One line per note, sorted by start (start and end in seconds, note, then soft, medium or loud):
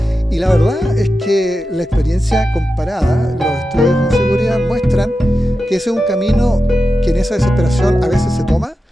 0.00 0.34 A1 loud
0.00 0.41 A2 medium
0.00 0.85 C#5 loud
0.46 0.62 A1 medium
0.46 4.09 G4 medium
0.82 1.13 A1 medium
0.82 1.51 C#4 medium
1.21 2.31 E5 soft
1.92 2.83 A1 medium
1.92 2.59 A2 medium
2.31 2.68 G5 medium
3.02 3.62 E2 medium
3.02 3.39 B2 medium
3.40 3.76 C#3 medium
3.40 3.77 G5 medium
3.74 4.05 F#1 medium
3.74 4.13 D3 medium
3.78 4.12 C5 medium
4.10 4.71 E1 loud
4.10 4.78 E3 medium
4.10 5.58 B4 loud
4.51 8.45 G#4 soft
4.83 4.99 E1 loud
5.20 5.51 E1 medium
5.20 5.87 G#3 medium
5.59 6.68 B4 soft
5.96 8.45 D5 soft
6.28 7.19 E1 loud
6.33 6.98 E3 medium
6.69 8.46 B4 soft
7.39 7.99 B1 medium
7.39 7.77 G#3 medium
7.79 8.13 F#3 medium
8.12 8.42 E1 medium
8.12 8.48 E3 medium
8.48 8.66 D2 loud
8.48 8.66 D3 medium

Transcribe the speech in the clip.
Y la verdad es que la experiencia comparada, los estudios en seguridad muestran que ese es un camino que en esa desesperación a veces se toma,